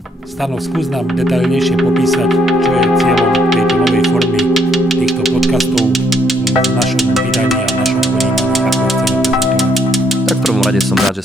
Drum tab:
HH |xxxxxxxx|xxxxxxxx|xxxxxxxx|xxxxxxxx|
SD |--------|--------|--------|--------|

HH |xxxxxxxx|xxxxxxxx|xxxxxxxx|xxxxxxxx|
SD |--------|--------|--------|-------o|